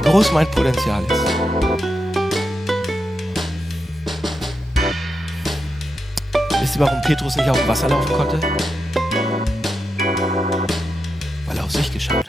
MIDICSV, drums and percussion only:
0, 0, Header, 1, 2, 480
1, 0, Start_track
1, 0, Tempo, 524017
1, 675, Time_signature, 4, 2, 24, 8
1, 11192, End_track
2, 0, Start_track
2, 0, Title_t, "Drums"
2, 28, Note_on_c, 9, 51, 45
2, 119, Note_off_c, 9, 51, 0
2, 190, Note_on_c, 9, 44, 61
2, 190, Note_on_c, 9, 51, 80
2, 194, Note_on_c, 9, 38, 84
2, 281, Note_off_c, 9, 44, 0
2, 281, Note_off_c, 9, 51, 0
2, 286, Note_off_c, 9, 38, 0
2, 515, Note_on_c, 9, 51, 53
2, 516, Note_on_c, 9, 36, 52
2, 606, Note_off_c, 9, 51, 0
2, 608, Note_off_c, 9, 36, 0
2, 675, Note_on_c, 9, 51, 66
2, 767, Note_off_c, 9, 51, 0
2, 997, Note_on_c, 9, 51, 48
2, 1089, Note_off_c, 9, 51, 0
2, 1155, Note_on_c, 9, 44, 52
2, 1155, Note_on_c, 9, 51, 74
2, 1160, Note_on_c, 9, 38, 74
2, 1247, Note_off_c, 9, 44, 0
2, 1247, Note_off_c, 9, 51, 0
2, 1251, Note_off_c, 9, 38, 0
2, 1479, Note_on_c, 9, 51, 49
2, 1481, Note_on_c, 9, 36, 65
2, 1570, Note_off_c, 9, 51, 0
2, 1573, Note_off_c, 9, 36, 0
2, 1638, Note_on_c, 9, 51, 64
2, 1729, Note_off_c, 9, 51, 0
2, 1957, Note_on_c, 9, 51, 51
2, 2049, Note_off_c, 9, 51, 0
2, 2116, Note_on_c, 9, 44, 61
2, 2116, Note_on_c, 9, 51, 83
2, 2121, Note_on_c, 9, 38, 76
2, 2208, Note_off_c, 9, 44, 0
2, 2208, Note_off_c, 9, 51, 0
2, 2213, Note_off_c, 9, 38, 0
2, 2442, Note_on_c, 9, 51, 50
2, 2534, Note_off_c, 9, 51, 0
2, 2603, Note_on_c, 9, 51, 65
2, 2694, Note_off_c, 9, 51, 0
2, 2919, Note_on_c, 9, 51, 49
2, 3011, Note_off_c, 9, 51, 0
2, 3073, Note_on_c, 9, 44, 54
2, 3073, Note_on_c, 9, 51, 76
2, 3077, Note_on_c, 9, 38, 77
2, 3164, Note_off_c, 9, 44, 0
2, 3164, Note_off_c, 9, 51, 0
2, 3169, Note_off_c, 9, 38, 0
2, 3393, Note_on_c, 9, 51, 49
2, 3484, Note_off_c, 9, 51, 0
2, 3721, Note_on_c, 9, 38, 62
2, 3812, Note_off_c, 9, 38, 0
2, 3881, Note_on_c, 9, 38, 92
2, 3973, Note_off_c, 9, 38, 0
2, 4036, Note_on_c, 9, 44, 73
2, 4041, Note_on_c, 9, 38, 62
2, 4128, Note_off_c, 9, 44, 0
2, 4132, Note_off_c, 9, 38, 0
2, 4360, Note_on_c, 9, 36, 76
2, 4360, Note_on_c, 9, 49, 85
2, 4451, Note_off_c, 9, 36, 0
2, 4451, Note_off_c, 9, 49, 0
2, 4835, Note_on_c, 9, 51, 52
2, 4927, Note_off_c, 9, 51, 0
2, 4993, Note_on_c, 9, 44, 65
2, 4993, Note_on_c, 9, 51, 73
2, 4998, Note_on_c, 9, 38, 72
2, 5085, Note_off_c, 9, 44, 0
2, 5085, Note_off_c, 9, 51, 0
2, 5089, Note_off_c, 9, 38, 0
2, 5321, Note_on_c, 9, 51, 55
2, 5412, Note_off_c, 9, 51, 0
2, 5475, Note_on_c, 9, 51, 63
2, 5567, Note_off_c, 9, 51, 0
2, 5797, Note_on_c, 9, 51, 49
2, 5889, Note_off_c, 9, 51, 0
2, 5954, Note_on_c, 9, 44, 64
2, 5954, Note_on_c, 9, 51, 83
2, 5959, Note_on_c, 9, 38, 86
2, 6046, Note_off_c, 9, 44, 0
2, 6046, Note_off_c, 9, 51, 0
2, 6051, Note_off_c, 9, 38, 0
2, 6277, Note_on_c, 9, 51, 55
2, 6369, Note_off_c, 9, 51, 0
2, 6438, Note_on_c, 9, 51, 63
2, 6529, Note_off_c, 9, 51, 0
2, 6749, Note_on_c, 9, 51, 50
2, 6841, Note_off_c, 9, 51, 0
2, 6904, Note_on_c, 9, 44, 58
2, 6904, Note_on_c, 9, 51, 74
2, 6908, Note_on_c, 9, 38, 70
2, 6995, Note_off_c, 9, 44, 0
2, 6995, Note_off_c, 9, 51, 0
2, 7000, Note_off_c, 9, 38, 0
2, 7224, Note_on_c, 9, 51, 51
2, 7316, Note_off_c, 9, 51, 0
2, 7390, Note_on_c, 9, 51, 59
2, 7481, Note_off_c, 9, 51, 0
2, 7708, Note_on_c, 9, 51, 49
2, 7800, Note_off_c, 9, 51, 0
2, 7866, Note_on_c, 9, 44, 60
2, 7866, Note_on_c, 9, 51, 85
2, 7871, Note_on_c, 9, 38, 81
2, 7958, Note_off_c, 9, 44, 0
2, 7958, Note_off_c, 9, 51, 0
2, 7962, Note_off_c, 9, 38, 0
2, 8181, Note_on_c, 9, 51, 51
2, 8273, Note_off_c, 9, 51, 0
2, 8346, Note_on_c, 9, 51, 66
2, 8437, Note_off_c, 9, 51, 0
2, 8668, Note_on_c, 9, 51, 50
2, 8674, Note_on_c, 9, 36, 65
2, 8760, Note_off_c, 9, 51, 0
2, 8766, Note_off_c, 9, 36, 0
2, 8828, Note_on_c, 9, 44, 63
2, 8828, Note_on_c, 9, 51, 75
2, 8832, Note_on_c, 9, 38, 76
2, 8919, Note_off_c, 9, 44, 0
2, 8919, Note_off_c, 9, 51, 0
2, 8924, Note_off_c, 9, 38, 0
2, 9154, Note_on_c, 9, 51, 51
2, 9245, Note_off_c, 9, 51, 0
2, 9314, Note_on_c, 9, 51, 60
2, 9406, Note_off_c, 9, 51, 0
2, 9637, Note_on_c, 9, 51, 47
2, 9728, Note_off_c, 9, 51, 0
2, 9788, Note_on_c, 9, 44, 63
2, 9788, Note_on_c, 9, 51, 81
2, 9793, Note_on_c, 9, 38, 88
2, 9880, Note_off_c, 9, 44, 0
2, 9880, Note_off_c, 9, 51, 0
2, 9885, Note_off_c, 9, 38, 0
2, 10113, Note_on_c, 9, 51, 50
2, 10205, Note_off_c, 9, 51, 0
2, 10270, Note_on_c, 9, 51, 66
2, 10362, Note_off_c, 9, 51, 0
2, 10588, Note_on_c, 9, 51, 54
2, 10680, Note_off_c, 9, 51, 0
2, 10753, Note_on_c, 9, 44, 61
2, 10753, Note_on_c, 9, 51, 74
2, 10758, Note_on_c, 9, 38, 82
2, 10845, Note_off_c, 9, 44, 0
2, 10845, Note_off_c, 9, 51, 0
2, 10849, Note_off_c, 9, 38, 0
2, 11077, Note_on_c, 9, 51, 50
2, 11169, Note_off_c, 9, 51, 0
2, 11192, End_track
0, 0, End_of_file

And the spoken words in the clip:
groß mein Potenzial ist. Wisst ihr, warum Petrus nicht auf dem Wasser laufen konnte? Weil er auf sich geschaut